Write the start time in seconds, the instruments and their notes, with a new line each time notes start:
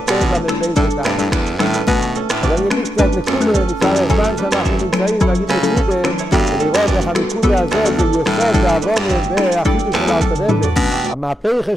Already playing: synth pluck G3 D4 E4 A4, kora D4 B4
0.08 baritone saxophone B2, kora C#4 A4, finger snap, cross-stick, shaker
0.21 kora D4 B4, kick, low conga, shaker
0.35 high conga, shaker
0.48 synth pluck G3 D4 E4 A4, finger snap, cross-stick, high conga, shaker
0.63 shaker
0.76 baritone saxophone A2, synth pluck G3 D4 E4 A4, kora D4 A4, kick, shaker
0.90 shaker
1.04 baritone saxophone G2, kora D4 B4, finger snap, cross-stick, high conga, shaker
1.18 baritone saxophone G2, synth pluck G3 D4 E4 A4, high conga, shaker
1.32 baritone saxophone E2, kora D4 B4, finger snap, kick, cross-stick, shaker
1.47 shaker
1.59 baritone saxophone A2, synth pluck G3 D4 E4 A4, kora C#4 A4, finger snap, cross-stick, high conga, low conga, shaker
1.74 kora D4 B4, shaker
1.87 baritone saxophone B2, synth pluck A3 C#4 D4 B4, kora A3 F#4, kick, low conga, shaker
2.02 high conga, shaker
2.15 kora C#4 A4, high conga, shaker
2.30 baritone saxophone A2, kora D4 B4, finger snap, cross-stick, shaker
2.43 kora F#4 D5, kick, low conga, shaker
2.57 high conga, shaker
2.70 synth pluck A3 C#4 D4 B4, finger snap, cross-stick, high conga, shaker
2.85 shaker
2.98 synth pluck A3 C#4 D4 B4, kora D4 B4, kick, shaker
3.13 shaker
3.26 baritone saxophone F#2, kora C#4 A4, finger snap, cross-stick, high conga, shaker
3.40 synth pluck A3 C#4 D4 B4, high conga, shaker
3.54 kora C#4 A4, kick, shaker
3.69 shaker
3.81 baritone saxophone F#2, synth pluck F#3 C#4 E4 A4, kora E4 B4, finger snap, cross-stick, high conga, low conga, shaker
3.96 shaker
4.10 synth pluck F#3 C#4 E4 A4, kora C#4 A4, kick, low conga, shaker
4.24 high conga, shaker
4.37 kora D4 B4, high conga, shaker
4.52 baritone saxophone F#2, kora E4 C#5, finger snap, cross-stick, shaker
4.65 kora A4 E5, kick, low conga, shaker
4.79 high conga, shaker
4.93 synth pluck F#3 C#4 E4 A4, finger snap, cross-stick, high conga, shaker
5.07 shaker
5.21 synth pluck F#3 C#4 E4 A4, kora E4 C#5, kick, shaker
5.35 shaker
5.49 baritone saxophone C#3, kora C#4 A4, finger snap, cross-stick, high conga, shaker
5.62 synth pluck F#3 C#4 E4 A4, high conga, shaker
5.76 kora C#4 A4, kick, shaker
5.91 shaker
6.04 synth pluck F#3 C#4 E4 A4, kora D4 B4, finger snap, cross-stick, high conga, low conga, shaker
6.18 kora E4 C#5, shaker
6.32 baritone saxophone G2, synth pluck G3 B3 F#4 A4, kora B3 G4, kick, low conga, shaker
6.47 high conga, shaker
6.60 kora C#4 A4, high conga, shaker
6.74 baritone saxophone F#2, kora D4 B4, finger snap, cross-stick, shaker
6.88 kora F#4 D5, kick, low conga, shaker
7.01 high conga, shaker
7.15 synth pluck G3 B3 F#4 A4, finger snap, cross-stick, high conga, shaker
7.30 shaker
7.43 synth pluck G3 B3 F#4 A4, kora D4 B4, kick, shaker
7.57 shaker
7.71 baritone saxophone D2, kora C#4 A4, finger snap, cross-stick, high conga, shaker
7.85 synth pluck G3 B3 F#4 A4, high conga, shaker
7.99 kora D4 A4, kick, shaker
8.13 shaker
8.26 baritone saxophone A2, synth pluck G3 D4 E4 A4, kora D4 B4, finger snap, cross-stick, high conga, low conga, shaker
8.41 shaker
8.54 synth pluck G3 D4 E4 A4, kora D4 A4, kick, low conga, shaker
8.69 high conga, shaker
8.82 kora D4 B4, high conga, shaker
8.96 baritone saxophone G2, kora F#4 D5, finger snap, cross-stick, shaker
9.10 kora G4 E5, kick, low conga, shaker
9.23 high conga, shaker
9.37 synth pluck G3 D4 E4 A4, finger snap, cross-stick, high conga, shaker
9.52 shaker
9.65 synth pluck G3 D4 E4 A4, kora G4 D5, kick, shaker
9.79 shaker
9.93 baritone saxophone E2, kora C#4 A4, finger snap, cross-stick, high conga, shaker
10.07 synth pluck G3 D4 E4 A4, high conga, shaker
10.21 kora D4 A4, kick, high tom, shaker
10.35 mid tom, shaker
10.48 synth pluck G3 D4 E4 A4, kora D4 B4, mid tom, high conga, low conga, shaker
10.63 kora F#4 D5, floor tom, shaker
10.76 baritone saxophone B2, synth pluck A3 C#4 D4 B4, kick, crash, low conga, shaker
10.91 kora G4 E5, high conga, shaker
11.04 kora F#4 D5, high conga, shaker